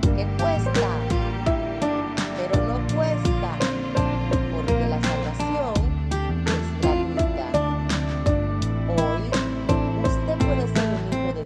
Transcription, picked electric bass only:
\new Staff \with { instrumentName = "Picked electric bass" } { \clef bass \time 4/4 \key d \minor \tempo 4 = 84 g,,8. a,,4.~ a,,16 g,,4 bes,,8 | bes,,4. bes,,4 bes,,4. | d,8. e,4.~ e,16 d,4 g,,8 | a,,4. a,,4 a,,4. | }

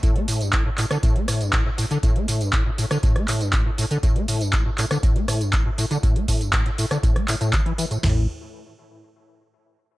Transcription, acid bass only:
\new Staff \with { instrumentName = "Acid bass" } { \clef bass \time 4/4 \key c \lydian \tempo 4 = 120 a,16 a16 a,16 g,16 a,16 a,16 a,16 d16 a,16 a16 a,16 g,16 a,16 a,16 a,16 d16 | a,16 a16 a,16 g,16 a,16 a,16 a,16 d16 a,16 a16 a,16 g,16 a,16 a,16 a,16 d16 | a,16 a16 a,16 g,16 a,16 a,16 a,16 d16 a,16 a16 a,16 g,16 a,16 a,16 a,16 d16 | a,16 a16 a,16 g,16 a,16 a,16 a,16 d16 a,16 a16 a,16 a,16 e16 e16 e16 a,16 |
a,8 r2. r8 | }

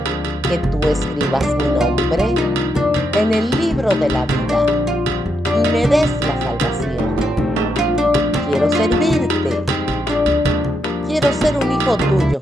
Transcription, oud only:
\new Staff \with { instrumentName = "Oud" } { \time 4/4 \key bes \major \tempo 4 = 156 bes4 r2 c'8 d'8~ | d'8 f'4 f'8 ees'4 d'8 c'8~ | c'4 r2 c'8 d'8~ | d'8 f'4 r8 d'8 ees'8 d'4 |
c'4 bes8 a4 c'4. | f'8 d'4 c'8 d'8 f'4 ees'8~ | ees'8 d'8 c'4 d'4. r8 | r4 ees'4 g'4 f'8 e'8 | }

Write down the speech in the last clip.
que tú escribas mi nombre en el libro de la vida y me des la salvación. Quiero servirte. Quiero ser un hijo tuyo,